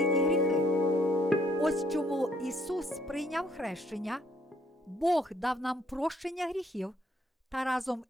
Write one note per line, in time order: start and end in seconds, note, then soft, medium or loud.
0.00 2.89 F#3 medium
0.00 2.89 C#4 medium
0.00 2.88 D#4 medium
0.00 2.89 G#4 medium
0.00 2.89 A#4 medium
0.00 1.28 C#5 loud
1.32 2.28 G#4 loud
2.32 2.88 A#4 medium
2.91 6.08 C#3 medium
2.91 6.08 G#3 medium
2.91 6.08 B3 medium
2.91 6.08 D#4 medium
2.91 6.08 F4 medium
2.91 4.48 C#5 loud
4.52 5.48 G#4 loud
5.53 6.09 B4 medium